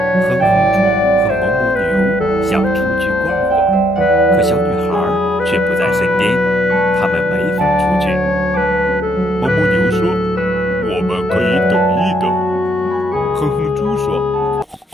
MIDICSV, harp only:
0, 0, Header, 1, 2, 480
1, 0, Start_track
1, 0, Tempo, 887574
1, 224, Time_signature, 4, 2, 24, 8
1, 2146, Tempo, 936037
1, 3106, Tempo, 872093
1, 4066, Tempo, 967742
1, 4546, Tempo, 916031
1, 6946, Tempo, 967742
1, 7686, End_track
2, 0, Start_track
2, 0, Title_t, "Harp"
2, 0, Program_c, 0, 46
2, 0, Note_on_c, 0, 40, 63
2, 0, Note_on_c, 0, 47, 49
2, 0, Note_on_c, 0, 54, 45
2, 0, Note_on_c, 0, 57, 44
2, 0, Note_on_c, 0, 62, 42
2, 0, Note_on_c, 0, 71, 78
2, 0, Note_on_c, 0, 73, 60
2, 0, Note_on_c, 0, 74, 54
2, 0, Note_on_c, 0, 76, 59
2, 0, Note_on_c, 0, 78, 63
2, 0, Note_on_c, 0, 79, 72
2, 0, Note_on_c, 0, 81, 92
2, 0, Note_on_c, 0, 83, 93
2, 67, Note_off_c, 0, 54, 0
2, 73, Note_on_c, 0, 54, 45
2, 208, Note_off_c, 0, 79, 0
2, 213, Note_off_c, 0, 76, 0
2, 215, Note_on_c, 0, 79, 90
2, 219, Note_on_c, 0, 76, 74
2, 226, Note_on_c, 0, 33, 59
2, 236, Note_off_c, 0, 83, 0
2, 239, Note_off_c, 0, 71, 0
2, 239, Note_off_c, 0, 73, 0
2, 240, Note_off_c, 0, 74, 0
2, 240, Note_off_c, 0, 78, 0
2, 241, Note_off_c, 0, 47, 0
2, 242, Note_off_c, 0, 40, 0
2, 245, Note_off_c, 0, 62, 0
2, 247, Note_off_c, 0, 54, 0
2, 388, Note_on_c, 0, 55, 43
2, 451, Note_on_c, 0, 78, 81
2, 455, Note_on_c, 0, 74, 61
2, 546, Note_on_c, 0, 60, 44
2, 687, Note_off_c, 0, 76, 0
2, 694, Note_on_c, 0, 76, 76
2, 698, Note_off_c, 0, 57, 0
2, 700, Note_on_c, 0, 72, 58
2, 705, Note_on_c, 0, 57, 42
2, 864, Note_off_c, 0, 60, 0
2, 868, Note_off_c, 0, 78, 0
2, 871, Note_on_c, 0, 60, 41
2, 1023, Note_off_c, 0, 55, 0
2, 1029, Note_on_c, 0, 55, 43
2, 1185, Note_on_c, 0, 40, 49
2, 1342, Note_off_c, 0, 55, 0
2, 1349, Note_on_c, 0, 55, 43
2, 1499, Note_off_c, 0, 60, 0
2, 1505, Note_on_c, 0, 60, 40
2, 1665, Note_off_c, 0, 57, 0
2, 1672, Note_on_c, 0, 57, 45
2, 1773, Note_off_c, 0, 74, 0
2, 1773, Note_on_c, 0, 78, 73
2, 1780, Note_on_c, 0, 74, 58
2, 1819, Note_off_c, 0, 60, 0
2, 1825, Note_on_c, 0, 60, 41
2, 1850, Note_off_c, 0, 81, 0
2, 1886, Note_off_c, 0, 79, 0
2, 1891, Note_off_c, 0, 76, 0
2, 1893, Note_on_c, 0, 79, 80
2, 1897, Note_on_c, 0, 76, 65
2, 1981, Note_off_c, 0, 55, 0
2, 1984, Note_off_c, 0, 78, 0
2, 1988, Note_on_c, 0, 55, 47
2, 2008, Note_off_c, 0, 76, 0
2, 2011, Note_off_c, 0, 72, 0
2, 2014, Note_on_c, 0, 76, 75
2, 2018, Note_on_c, 0, 72, 56
2, 2104, Note_off_c, 0, 79, 0
2, 2138, Note_off_c, 0, 74, 0
2, 2139, Note_on_c, 0, 78, 95
2, 2142, Note_off_c, 0, 40, 0
2, 2144, Note_on_c, 0, 74, 66
2, 2148, Note_on_c, 0, 40, 60
2, 2161, Note_off_c, 0, 72, 0
2, 2165, Note_off_c, 0, 60, 0
2, 2166, Note_off_c, 0, 33, 0
2, 2166, Note_off_c, 0, 55, 0
2, 2168, Note_off_c, 0, 57, 0
2, 2222, Note_off_c, 0, 76, 0
2, 2310, Note_on_c, 0, 54, 46
2, 2474, Note_on_c, 0, 62, 48
2, 2629, Note_on_c, 0, 83, 79
2, 2636, Note_on_c, 0, 80, 67
2, 2642, Note_on_c, 0, 56, 45
2, 2794, Note_off_c, 0, 62, 0
2, 2800, Note_on_c, 0, 62, 41
2, 2944, Note_off_c, 0, 54, 0
2, 2951, Note_on_c, 0, 54, 41
2, 3094, Note_on_c, 0, 86, 88
2, 3096, Note_off_c, 0, 83, 0
2, 3102, Note_on_c, 0, 83, 72
2, 3108, Note_on_c, 0, 47, 47
2, 3265, Note_off_c, 0, 54, 0
2, 3272, Note_on_c, 0, 54, 41
2, 3430, Note_off_c, 0, 62, 0
2, 3436, Note_on_c, 0, 62, 40
2, 3578, Note_on_c, 0, 85, 78
2, 3582, Note_off_c, 0, 56, 0
2, 3584, Note_on_c, 0, 81, 65
2, 3589, Note_on_c, 0, 56, 45
2, 3745, Note_off_c, 0, 62, 0
2, 3752, Note_on_c, 0, 62, 41
2, 3904, Note_off_c, 0, 54, 0
2, 3910, Note_on_c, 0, 54, 44
2, 4056, Note_off_c, 0, 81, 0
2, 4062, Note_off_c, 0, 78, 0
2, 4062, Note_on_c, 0, 81, 92
2, 4068, Note_on_c, 0, 78, 73
2, 4075, Note_on_c, 0, 38, 54
2, 4082, Note_off_c, 0, 83, 0
2, 4085, Note_off_c, 0, 47, 0
2, 4086, Note_off_c, 0, 40, 0
2, 4205, Note_off_c, 0, 74, 0
2, 4220, Note_off_c, 0, 54, 0
2, 4226, Note_on_c, 0, 54, 41
2, 4390, Note_on_c, 0, 61, 50
2, 4533, Note_off_c, 0, 86, 0
2, 4539, Note_off_c, 0, 81, 0
2, 4539, Note_on_c, 0, 86, 78
2, 4545, Note_on_c, 0, 81, 61
2, 4546, Note_off_c, 0, 56, 0
2, 4552, Note_on_c, 0, 56, 42
2, 4689, Note_off_c, 0, 80, 0
2, 4705, Note_off_c, 0, 61, 0
2, 4711, Note_on_c, 0, 61, 43
2, 4859, Note_off_c, 0, 54, 0
2, 4865, Note_on_c, 0, 54, 40
2, 5015, Note_on_c, 0, 90, 91
2, 5016, Note_off_c, 0, 86, 0
2, 5023, Note_on_c, 0, 86, 68
2, 5027, Note_on_c, 0, 45, 46
2, 5179, Note_off_c, 0, 54, 0
2, 5185, Note_on_c, 0, 54, 44
2, 5337, Note_off_c, 0, 61, 0
2, 5343, Note_on_c, 0, 61, 37
2, 5492, Note_on_c, 0, 88, 84
2, 5493, Note_off_c, 0, 85, 0
2, 5497, Note_off_c, 0, 56, 0
2, 5499, Note_on_c, 0, 85, 60
2, 5503, Note_on_c, 0, 56, 42
2, 5661, Note_off_c, 0, 61, 0
2, 5667, Note_on_c, 0, 61, 44
2, 5783, Note_off_c, 0, 62, 0
2, 5823, Note_off_c, 0, 54, 0
2, 5829, Note_on_c, 0, 54, 38
2, 5980, Note_on_c, 0, 76, 83
2, 5988, Note_on_c, 0, 73, 62
2, 5992, Note_on_c, 0, 42, 55
2, 6003, Note_off_c, 0, 86, 0
2, 6005, Note_off_c, 0, 45, 0
2, 6007, Note_off_c, 0, 38, 0
2, 6085, Note_off_c, 0, 78, 0
2, 6099, Note_on_c, 0, 78, 75
2, 6106, Note_on_c, 0, 74, 55
2, 6143, Note_off_c, 0, 56, 0
2, 6149, Note_on_c, 0, 56, 43
2, 6207, Note_off_c, 0, 81, 0
2, 6211, Note_off_c, 0, 78, 0
2, 6213, Note_on_c, 0, 81, 76
2, 6217, Note_on_c, 0, 78, 62
2, 6300, Note_off_c, 0, 61, 0
2, 6307, Note_on_c, 0, 61, 42
2, 6335, Note_off_c, 0, 76, 0
2, 6335, Note_on_c, 0, 80, 69
2, 6341, Note_on_c, 0, 76, 52
2, 6422, Note_off_c, 0, 81, 0
2, 6460, Note_on_c, 0, 81, 62
2, 6461, Note_off_c, 0, 78, 0
2, 6468, Note_on_c, 0, 78, 50
2, 6472, Note_on_c, 0, 59, 35
2, 6544, Note_off_c, 0, 80, 0
2, 6627, Note_off_c, 0, 61, 0
2, 6633, Note_on_c, 0, 61, 35
2, 6787, Note_off_c, 0, 56, 0
2, 6793, Note_on_c, 0, 56, 32
2, 6825, Note_on_c, 0, 83, 67
2, 6831, Note_on_c, 0, 80, 44
2, 6931, Note_off_c, 0, 85, 0
2, 6937, Note_on_c, 0, 85, 75
2, 6939, Note_off_c, 0, 80, 0
2, 6946, Note_on_c, 0, 80, 57
2, 6950, Note_on_c, 0, 37, 46
2, 6961, Note_off_c, 0, 88, 0
2, 6962, Note_off_c, 0, 81, 0
2, 6963, Note_off_c, 0, 76, 0
2, 6965, Note_off_c, 0, 74, 0
2, 6967, Note_off_c, 0, 42, 0
2, 7026, Note_off_c, 0, 83, 0
2, 7053, Note_off_c, 0, 90, 0
2, 7101, Note_off_c, 0, 56, 0
2, 7107, Note_on_c, 0, 56, 35
2, 7261, Note_off_c, 0, 61, 0
2, 7267, Note_on_c, 0, 61, 37
2, 7299, Note_off_c, 0, 80, 0
2, 7299, Note_on_c, 0, 83, 59
2, 7305, Note_on_c, 0, 80, 49
2, 7422, Note_off_c, 0, 59, 0
2, 7428, Note_on_c, 0, 59, 38
2, 7542, Note_on_c, 0, 81, 61
2, 7544, Note_off_c, 0, 78, 0
2, 7550, Note_on_c, 0, 78, 44
2, 7584, Note_off_c, 0, 61, 0
2, 7590, Note_on_c, 0, 61, 33
2, 7654, Note_off_c, 0, 80, 0
2, 7660, Note_on_c, 0, 80, 61
2, 7667, Note_on_c, 0, 76, 50
2, 7686, Note_off_c, 0, 37, 0
2, 7686, Note_off_c, 0, 54, 0
2, 7686, Note_off_c, 0, 56, 0
2, 7686, Note_off_c, 0, 59, 0
2, 7686, Note_off_c, 0, 61, 0
2, 7686, Note_off_c, 0, 73, 0
2, 7686, Note_off_c, 0, 76, 0
2, 7686, Note_off_c, 0, 78, 0
2, 7686, Note_off_c, 0, 80, 0
2, 7686, Note_off_c, 0, 81, 0
2, 7686, Note_off_c, 0, 83, 0
2, 7686, Note_off_c, 0, 85, 0
2, 7686, End_track
0, 0, End_of_file